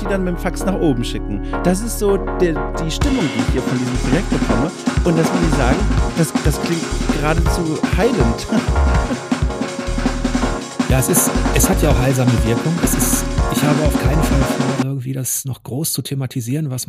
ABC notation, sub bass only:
X:1
M:4/4
L:1/16
Q:"Swing 16ths" 1/4=162
K:Ebm
V:1 name="Sub bass" clef=bass
E,,,16- | E,,,16 | E,,, z8 z E,,,6 | E,,, z8 z G,,,2 B,,, z A,,,2 |
E,,, z8 z E,,,6 | E,,, z6 z B,,, z4 z D,, B,,, | E,,, z8 z E,,,6 | E,,, z8 z G,,,2 B,,, z A,,,2 |
E,,, z8 z E,,,6 | E,,, z6 z G,,,2 B,,, z4 z |]